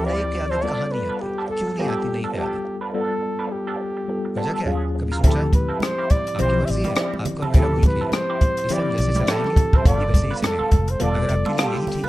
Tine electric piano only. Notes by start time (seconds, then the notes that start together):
Already playing: D2 E3 F3 C4 E4 G4
0.63 G3 B3 F4 A4
1.79 G3 B3 F4 A4
2.94 G3 B3 F4 A4
4.08 G3 B3 F4 A4
4.65 D#2 F#3 C#4 F4 G#4
5.24 F3 C4 E4 G4
6.38 F3 C4 E4 G4
7.55 F3 C4 E4 G4
8.70 F3 C4 E4 G4
9.84 G3 B3 F4 A4
11.00 G3 B3 F4 A4